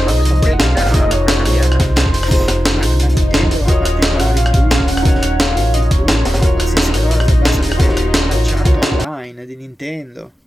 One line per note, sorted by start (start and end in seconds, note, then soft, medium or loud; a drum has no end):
0.00 0.05 D#4 medium
0.00 0.07 F4 medium
0.00 0.09 G#4 medium
0.00 0.11 C5 loud
0.00 0.97 D#5 loud
0.05 0.41 C2 loud
0.05 0.89 D#4 medium
0.05 0.92 F4 medium
0.05 0.93 G#4 medium
0.05 0.53 D#5 loud
0.05 closed hi-hat medium
0.05 open hi-hat medium
0.11 0.94 C5 medium
0.25 closed hi-hat medium
0.36 closed hi-hat soft
0.42 0.61 F1 loud
0.42 kick loud
0.42 closed hi-hat medium
0.53 0.61 F#5 medium
0.59 0.75 C2 loud
0.59 0.95 F5 loud
0.59 snare loud
0.59 closed hi-hat medium
0.77 0.87 F1 medium
0.77 snare loud
0.77 closed hi-hat medium
0.77 open hi-hat medium
0.86 0.93 C2 loud
0.86 snare loud
0.86 closed hi-hat medium
0.91 1.47 F1 loud
0.91 1.41 D#4 medium
0.91 1.43 F4 medium
0.91 1.12 D#5 loud
0.91 kick loud
0.91 closed hi-hat medium
0.95 1.44 G#4 medium
0.95 1.45 D#5 loud
1.11 1.64 C#5 loud
1.11 cross-stick soft
1.11 closed hi-hat loud
1.11 closed hi-hat medium
1.28 snare loud
1.28 closed hi-hat medium
1.37 snare medium
1.42 1.79 C2 loud
1.42 2.27 D#4 medium
1.42 2.29 F4 medium
1.42 cross-stick soft
1.42 closed hi-hat medium
1.42 open hi-hat medium
1.46 2.30 G#4 medium
1.46 2.31 C5 medium
1.62 3.00 C5 loud
1.62 closed hi-hat medium
1.72 cross-stick soft
1.80 2.05 C2 medium
1.80 kick loud
1.80 snare medium
1.80 closed hi-hat loud
1.80 closed hi-hat medium
1.96 snare loud
1.96 closed hi-hat medium
2.06 2.84 F1 medium
2.06 kick medium
2.14 closed hi-hat medium
2.14 open hi-hat medium
2.23 cross-stick soft
2.23 closed hi-hat soft
2.28 2.78 D#4 loud
2.28 2.80 F4 medium
2.28 2.81 G#4 medium
2.28 kick loud
2.28 closed hi-hat medium
2.28 closed hi-hat loud
2.34 2.82 C5 loud
2.40 snare medium
2.48 cross-stick soft
2.48 snare loud
2.48 closed hi-hat loud
2.48 closed hi-hat medium
2.66 snare loud
2.66 closed hi-hat medium
2.80 3.16 C2 loud
2.80 3.49 D#4 medium
2.80 3.50 F4 medium
2.80 cross-stick soft
2.80 closed hi-hat medium
2.80 open hi-hat medium
2.84 3.51 G#4 medium
2.84 3.52 C5 medium
2.99 closed hi-hat medium
2.99 swell medium
3.09 closed hi-hat soft
3.17 3.53 F1 loud
3.17 kick loud
3.17 closed hi-hat loud
3.17 closed hi-hat medium
3.34 snare loud
3.34 closed hi-hat medium
3.43 kick medium
3.51 3.59 D#1 medium
3.51 snare soft
3.51 closed hi-hat medium
3.51 open hi-hat medium
3.60 3.67 G#1 loud
3.65 4.21 D#1 loud
3.65 6.40 C#4 medium
3.65 4.15 F4 loud
3.65 4.17 F#4 medium
3.65 4.21 D#5 loud
3.65 kick loud
3.65 closed hi-hat medium
3.69 4.18 A#4 medium
3.69 4.19 C#5 loud
3.85 cross-stick soft
3.85 closed hi-hat medium
3.85 closed hi-hat loud
4.02 snare loud
4.02 closed hi-hat medium
4.12 snare medium
4.17 4.53 A#1 loud
4.17 5.02 F4 medium
4.17 5.03 F#4 medium
4.17 4.38 F#5 loud
4.17 cross-stick soft
4.17 closed hi-hat medium
4.17 open hi-hat medium
4.21 5.04 A#4 medium
4.21 5.05 C#5 medium
4.36 4.89 F5 loud
4.36 closed hi-hat medium
4.46 cross-stick medium
4.54 4.79 A#1 loud
4.54 kick loud
4.54 closed hi-hat medium
4.54 closed hi-hat loud
4.71 snare loud
4.71 closed hi-hat loud
4.71 closed hi-hat medium
4.80 5.58 D#1 medium
4.80 kick medium
4.88 5.41 F#5 loud
4.88 closed hi-hat medium
4.88 open hi-hat medium
4.97 cross-stick medium
4.97 closed hi-hat soft
5.02 5.53 D#4 loud
5.02 5.54 F#4 medium
5.02 kick loud
5.02 closed hi-hat medium
5.06 5.55 A#4 medium
5.06 5.56 C#5 loud
5.15 snare soft
5.22 cross-stick soft
5.22 closed hi-hat medium
5.22 closed hi-hat loud
5.39 5.73 F5 loud
5.39 snare loud
5.39 closed hi-hat medium
5.54 5.90 A#1 loud
5.54 6.38 F4 medium
5.54 6.40 F#4 medium
5.54 6.41 A#4 medium
5.54 closed hi-hat medium
5.54 open hi-hat medium
5.60 6.42 C#5 medium
5.74 5.93 D#5 loud
5.74 closed hi-hat medium
5.82 closed hi-hat soft
5.91 6.10 D#1 loud
5.91 6.25 C#5 medium
5.91 kick loud
5.91 closed hi-hat loud
5.91 closed hi-hat medium
6.08 6.24 A#1 medium
6.08 snare loud
6.08 closed hi-hat medium
6.25 6.36 D#1 medium
6.25 snare loud
6.25 closed hi-hat medium
6.25 open hi-hat medium
6.34 6.42 A#1 loud
6.34 snare loud
6.34 closed hi-hat medium
6.40 6.96 D#1 loud
6.40 9.05 D#4 medium
6.40 6.89 F4 loud
6.40 6.91 F#4 medium
6.40 6.93 A#4 medium
6.40 kick loud
6.40 closed hi-hat medium
6.46 6.94 C#5 loud
6.60 cross-stick soft
6.60 closed hi-hat loud
6.60 closed hi-hat medium
6.77 snare loud
6.77 closed hi-hat medium
6.86 snare medium
6.91 7.27 A#1 loud
6.91 7.75 F4 medium
6.91 7.77 F#4 medium
6.91 cross-stick soft
6.91 closed hi-hat medium
6.91 open hi-hat medium
6.95 7.78 A#4 medium
6.95 7.79 C#5 medium
7.11 closed hi-hat medium
7.20 cross-stick soft
7.28 7.53 A#1 loud
7.28 kick loud
7.28 closed hi-hat medium
7.45 snare loud
7.45 closed hi-hat medium
7.54 8.33 D#1 medium
7.54 kick medium
7.63 closed hi-hat medium
7.63 open hi-hat medium
7.71 cross-stick medium
7.71 closed hi-hat soft
7.77 8.28 F4 loud
7.77 8.29 F#4 medium
7.77 8.30 A#4 medium
7.77 kick loud
7.77 closed hi-hat medium
7.83 8.31 C#5 loud
7.89 snare medium
7.97 cross-stick soft
7.97 closed hi-hat medium
8.14 snare loud
8.14 closed hi-hat medium
8.30 8.48 A#1 loud
8.30 8.62 F4 medium
8.30 8.63 F#4 medium
8.30 8.64 A#4 medium
8.30 8.65 C#5 medium
8.30 closed hi-hat medium
8.30 open hi-hat medium
8.48 8.67 F#1 medium
8.48 closed hi-hat medium
8.57 closed hi-hat soft
8.64 8.74 D#2 medium
8.64 8.89 F4 loud
8.64 8.89 F#4 medium
8.64 8.90 A#4 medium
8.64 8.90 C#5 loud
8.64 kick loud
8.64 closed hi-hat medium
8.82 snare loud
8.82 closed hi-hat medium
8.90 9.05 F4 medium
8.90 9.05 F#4 medium
8.90 9.05 A#4 medium
8.90 9.05 C#5 loud
8.90 kick medium
9.00 9.05 A#1 medium
9.00 snare soft
9.00 closed hi-hat medium
9.00 open hi-hat medium